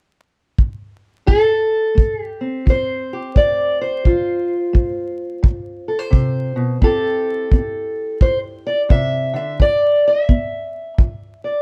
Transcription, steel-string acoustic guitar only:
1.26 A2 A4
1.95 A3
2.24 G4
2.41 C4
2.66 E3
2.70 C5
3.13 G4
3.37 A3 D5
3.81 C5
4.06 D3 F4
4.73 A3
5.43 A2
5.88 A4
5.99 C5
6.11 C3
6.56 B2
6.81 A2 C4 E4 G4 A4
7.53 C4
8.22 A2 C5
8.66 D5
8.89 C3 E5
9.34 D3 E5
9.60 E3 D5
10.08 E5
10.29 B3
10.98 E3
11.44 D5

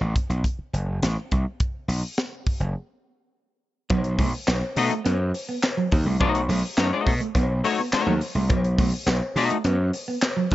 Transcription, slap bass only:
0.01 A1
0.30 B1
0.59 muted slap bass stroke
0.73 F#1
1.02 A1
1.32 C2
1.88 B1
2.47 muted slap bass stroke
2.60 F#1
3.90 B1
4.18 B1
4.48 B1
4.77 B2
5.06 F#2
5.92 D#2
6.06 C2
6.20 B1
6.49 B1
6.78 F#2
7.07 B2
7.35 B1
7.93 muted slap bass stroke
8.07 D#2
8.35 C2
8.50 B1
8.78 B1
9.06 B1
9.36 B2
9.64 F#2

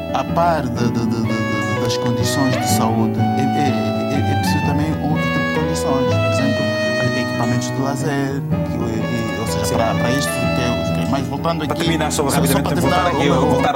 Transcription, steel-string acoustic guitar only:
Already playing: E2 G#3 G#4
0.09 D4
0.28 E2 G#4
0.57 D4
0.76 B2 A3 D#4 F#4
1.06 F#4
1.23 B2 D#4
1.52 E4
1.61 F#4
1.71 B2
2.02 D#4
2.20 B2 F#4
2.50 D#4
2.69 A2 G3 C#4 G4
2.98 G4
3.17 A2 C#4
3.47 G4
3.65 A2
3.94 C#4
4.14 G2
4.42 F#2
4.62 E2 G#3 B3 G#4
4.92 G#4
5.09 E2 B3
5.39 G#4
5.59 E2
5.89 B3
6.07 G#2
6.37 A2
6.56 B2 A3 D#4 F#4
6.87 F#4
7.04 B2 D#4
7.34 E4
7.43 F#4
7.51 B2
7.82 D#4
8.00 C#3
8.31 D#3
8.50 E2 G#3 D4 G#4
8.81 G#4
8.99 E2 D4
9.28 G#4
9.45 E2
9.76 D4
9.92 E2 G#4
10.22 B3
10.31 D4
10.42 E2 G#3 D4 G#4
10.71 G#4
10.90 E2 B3
11.05 D4
11.20 G#4
11.38 E2
11.68 D4
11.86 E2 G#4
12.17 D4
12.36 E2 G#3 D4 G#4
12.64 G#4
12.81 E2 D4
13.13 G#4
13.31 E2
13.61 D4

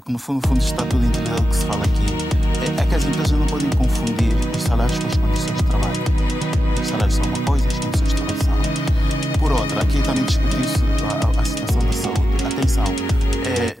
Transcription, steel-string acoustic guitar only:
0.43 D#3 F#3 A#3 D#4
0.78 D#3 F#3 A#3 D#4
1.13 D#3 F#3 A#3 D#4
2.31 D#3 F#3 A#3 D#4
2.66 D#3 F#3 A#3 D#4
3.00 D#3 F#3 A#3 D#4
4.18 D#3 F#3 B3 D#4
4.53 D#3 F#3 B3 D#4
4.88 D#3 F#3 B3 D#4
6.06 D#3 F#3 B3 D#4
6.41 D#3 F#3 B3 D#4
6.75 D#3 F#3 B3 D#4
7.93 E3 G#3 C#4 D#4
8.28 E3 G#3 C#4 D#4
8.63 E3 G#3 C#4 D#4
9.81 E3 G#3 C#4 D#4
10.16 E3 G#3 C#4 D#4
10.50 E3 G#3 C#4 D#4
11.68 G#3 A#3 C#4 F#4
12.03 G#3 A#3 C#4 F#4
12.38 G#3 A#3 C#4 F#4
13.56 G#3 A#3 C#4 F#4

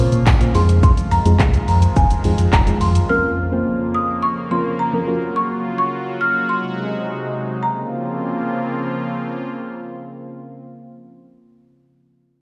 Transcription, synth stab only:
Already playing: A#3
0.00 C4 C#4 F4 C5
0.40 A#3 C4 C#4 F4 C5
0.54 G#3 C4 D#4 F4 G#4
1.25 G#3 C4 D#4 F4 G#4
2.24 G#3 C4 D#4 F4 G#4
2.67 G#3 C4 D#4 F4 G#4
3.09 F3 A#3 C4 C#4 F4 A#4
3.52 F3 A#3 C4 C#4 F4 C5
4.51 F3 A#3 C4 C#4 F4 A#4
4.93 F3 A#3 C4 C#4 F4 A#4
5.07 A#3 C#4 F4 F#4 A#4

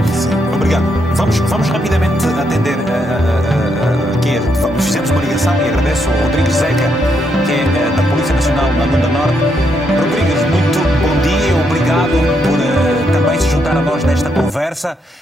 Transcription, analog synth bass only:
0.31 G3
0.63 E2
0.95 E2
1.27 A2
1.59 D3
1.91 E2
2.23 B3
2.55 A2
2.87 G3
3.19 E2
3.51 D3
3.83 B2
4.15 B2
4.47 C2
4.78 G3
5.10 F#2
5.42 G2
5.74 C2
6.06 C2
6.38 F#2
6.70 B2
7.02 C2
7.34 G3
7.66 F#2
7.98 G2
8.29 C2
8.61 C2
8.93 F#2
9.25 B2
9.57 C2
9.89 G3
10.21 F#2
10.53 G2
10.84 C2
11.17 C2
11.48 F#2
11.80 B2
12.12 C2
12.44 G3
12.76 F#2
13.08 G2
13.40 C2
13.72 E3
14.04 E2
14.36 G3

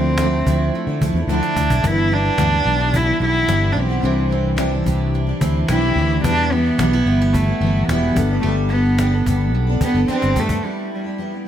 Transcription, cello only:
Already playing: C4
1.30 D4
1.87 E4
2.13 D4
2.96 E4
3.25 E4
3.72 D4
3.80 C4
5.70 E4
6.25 D4
6.52 B3
7.34 A3
7.87 B3
8.41 A3
8.69 B3
9.85 B3
10.11 C4
10.40 A3
10.67 G3
10.94 G3

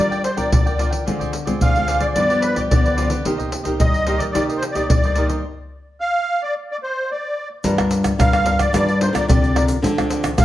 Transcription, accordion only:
Already playing: D5
0.24 C5
0.38 D5
0.53 D5
1.62 F5
2.00 D5
2.14 D5
2.41 B4
2.56 D5
2.70 D5
3.80 D#5
4.17 D5
4.32 D5
4.57 C5
4.72 D5
4.89 D5
6.00 F5
6.43 D5
6.72 D5
6.83 C5
7.12 D5
8.21 F5
8.59 D5
8.74 D5
9.01 C5
9.14 D5
9.28 D5
10.39 F5

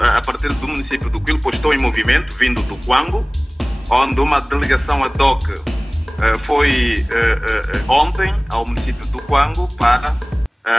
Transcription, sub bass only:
0.39 G1
0.76 G1
1.17 G2
1.27 A#1
1.79 A#1
2.46 G1
2.82 G1
3.34 D2
3.86 G1
4.53 C2
4.89 C2
5.30 G1
5.41 D#2
5.93 D#2
6.60 C2
6.96 C2
7.48 G1
7.63 G1
8.00 G#1
8.67 G#1
9.03 G#1
9.44 G#2
9.55 B1
10.06 B1

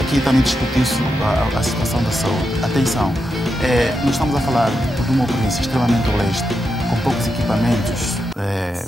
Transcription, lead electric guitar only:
0.01 C4 C5
1.52 A4 D5
1.67 A4 D5
1.81 A4 D5
1.96 C5 E5
2.12 C5 E5
2.27 C5 E5
2.43 A4
3.34 A4
3.49 A#4
3.65 C5
3.80 D#5
3.94 F5
4.25 G5
4.38 F5
5.29 G5
5.44 F5
5.60 C5
5.75 G5
5.90 F5
6.05 C5
6.20 G5
6.37 F5
6.50 C5
6.66 G5
6.82 F5
6.97 C5
7.13 D5

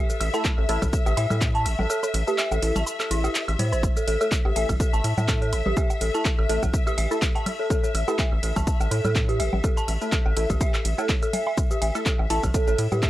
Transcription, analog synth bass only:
0.21 A1
0.58 A1
0.69 A1
0.82 A1
1.07 A1
1.17 A2
1.31 A2
1.66 A1
1.79 A1
2.14 A1
2.52 A1
2.62 A1
2.76 A1
3.11 A1
3.48 A1
3.59 A2
3.72 A1
4.08 A1
4.45 A1
4.56 A1
4.69 A1
4.93 A1
5.04 A2
5.18 A2
5.53 A1
5.66 A1
6.01 A1
6.39 A1
6.49 A1
6.63 A1
6.98 A1
7.95 A1
8.32 A1
8.43 A1
8.56 A1
8.80 A1
8.91 A2
9.05 A2
9.40 A1
9.53 A1
9.88 A1
10.26 A1
10.37 A1
10.50 A1
10.85 A1
11.82 A1
12.19 A1
12.30 A1
12.43 A1
12.68 A1
12.79 A2
12.92 A2

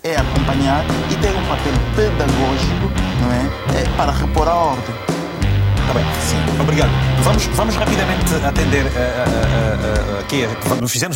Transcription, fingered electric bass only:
0.18 C1
0.36 D#1
1.23 C1
1.76 A#1
2.27 C1
2.63 F1
2.80 C1
2.98 F#1
3.16 C1
3.68 C1
3.86 C1
4.03 C1
5.43 G1
5.78 C1
5.95 D#1
6.82 C1
7.34 A#1
7.87 C1
8.21 F1
8.39 C1
8.56 F#1
8.74 C1
9.26 C1
9.43 C1
9.61 C1

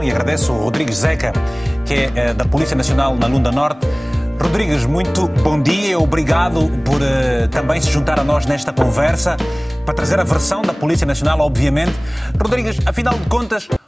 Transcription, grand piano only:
Already playing: A#2 A#3 D4 A#4 C5
0.08 A#2 A#3 D4 A4
0.12 D5
0.39 A#2 A#3 C#4 A#4
0.43 C5
0.47 D4
1.32 A#2 A#3 F4 G4 D5
2.57 C3 C4 D#4 A#4
2.61 D5
2.88 C3 C4 D#4 A#4 D5
3.21 D#5
3.37 F5
3.50 G5
3.82 A#2 A#3 D4 A#4 B4
3.93 C5
5.03 A#2 A#3 D4 A4
5.07 D5
5.34 A#2 A#3 C#4 A#4 C5
5.42 D4
6.27 A#2 A#3 F4 G4
6.31 D5
7.52 C3 C4 D#4 A#4
7.56 D5
7.83 C3 C4 D#4 A#4
7.87 D5
8.16 D#5
8.31 F5
8.45 G5
8.77 A#2 A#3 D4 A#4 B4
8.87 C5
9.98 A#2 A#3 D4 A4
10.02 D5
10.29 A#2 A#3 C#4 A#4 C5
10.37 D4
13.70 F3 C4 D#4 G4

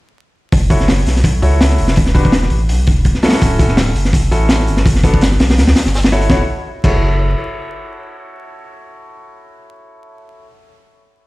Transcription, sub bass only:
0.53 F#1
1.06 B1
1.42 C#2
1.79 E1
2.51 A1
2.69 B1
2.88 E1
3.05 E1
3.42 D1
3.95 F#1
4.32 A1
4.68 G1
5.40 B1
5.58 D2
5.86 G1
6.30 F#1
6.84 F#1

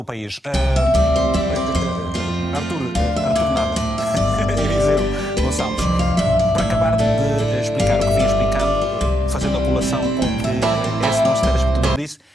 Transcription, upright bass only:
0.54 C2
0.94 D2
1.34 E2
1.74 F2
2.95 D2
4.17 G1
5.38 D2
5.78 C2
6.18 B1
6.59 A1
7.80 G1
9.01 C2
9.41 C2
9.81 B1
10.22 A1
11.43 C2

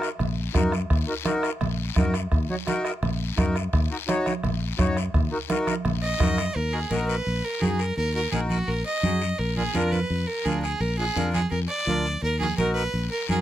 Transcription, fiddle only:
6.02 D#5
6.56 A#4
6.73 G#4
6.90 A#4
7.08 B4
7.44 A#4
7.61 G#4
7.79 A#4
7.97 A#4
8.14 A#4
8.31 G#4
8.49 F#4
8.68 A#4
8.86 D#5
9.39 A#4
9.57 G#4
9.75 A#4
9.92 B4
10.27 A#4
10.45 G#4
10.62 G#4
10.80 A#4
10.98 G#4
11.33 G#4
11.51 A#4
11.68 D5
12.23 A#4
12.40 G#4
12.57 A#4
12.74 B4
13.11 A#4
13.29 G#4

